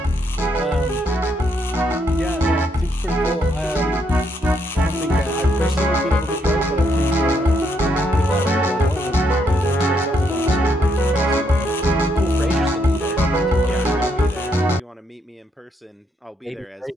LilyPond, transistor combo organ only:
\new Staff \with { instrumentName = "Transistor combo organ" } { \time 4/4 \key cis \minor \tempo 4 = 178 r4 gis'8 b'8 b'8 gis'8 gis'8 gis'8 | fis'4. e'2 r8 | r4 gis'8 b'8 \tuplet 3/2 { b'8. r16 fis'8 } gis'8 fis'8~ | fis'8 r2 e'8 fis'8 gis'8~ |
gis'8 b'8 cis''4 cis''8 gis'8 gis'4 | e'2~ e'8 fis'8 gis'8 a'8~ | a'8 b'8 cis''8 a'8 gis'8 fis'8 fis'8 b'8 | a'8 gis'4. fis'8 e'8 fis'8 gis'8 |
gis'8 b'8 cis''4 cis''8 gis'8 gis'4 | e'2~ e'8 gis'8 cis''8 b'8~ | b'8 b'8 gis'8 fis'8 gis'8 fis'4 fis'8 | }